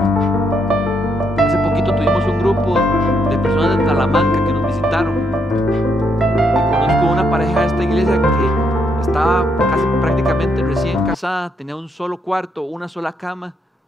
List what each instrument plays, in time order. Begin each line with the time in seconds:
0.00 double bass G1, grand piano G2
0.16 grand piano A4
0.34 grand piano A#3
0.52 grand piano D5
0.70 grand piano D5
0.86 grand piano A4
1.04 grand piano A#3
1.20 grand piano D5
1.37 grand piano D3 E5
1.55 grand piano A4
1.71 grand piano A#3
1.89 grand piano D5
2.07 grand piano D5
2.24 grand piano A4
2.41 grand piano A#3
2.57 grand piano D5
2.75 grand piano G2 C5
2.92 grand piano E4
3.08 grand piano C4
3.26 grand piano D5
3.45 grand piano A#4
3.61 grand piano E4 A4
3.78 grand piano C4 A#4
3.97 grand piano D5
4.13 grand piano D3 C5
4.31 grand piano E4
4.47 grand piano C4
4.64 grand piano D5
4.84 grand piano D5
4.98 grand piano E4
5.16 grand piano C4
5.33 grand piano D5
5.50 double bass A1, grand piano A2
5.68 grand piano G4
5.85 grand piano C4
6.01 grand piano A4
6.21 grand piano E5
6.35 grand piano G4 F5
6.53 grand piano C4 A5
6.70 grand piano A4 G5
6.87 grand piano D2 F5, double bass D2
7.04 grand piano F4
7.21 grand piano A3
7.39 grand piano A4
7.56 grand piano D5
7.73 grand piano F4
7.90 grand piano A3
8.06 grand piano A4 A#4
8.24 grand piano D2 C5
8.40 grand piano G4
8.57 grand piano A#3
8.75 grand piano A4
9.08 grand piano G4
9.25 grand piano A#3 A#4
9.41 grand piano A4
9.59 double bass C2, grand piano C2 C5
9.76 grand piano G4
9.93 grand piano C4
10.09 grand piano D5
10.26 grand piano D5
10.43 grand piano G4
10.60 grand piano C4
10.76 grand piano D5
10.94 double bass G1, grand piano G2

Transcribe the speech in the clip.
Hace poquito tuvimos un grupo de personas de Talamanca que nos visitaron. Y conozco una pareja de esta iglesia que estaba casi prácticamente recién casada, tenía un solo cuarto, una sola cama,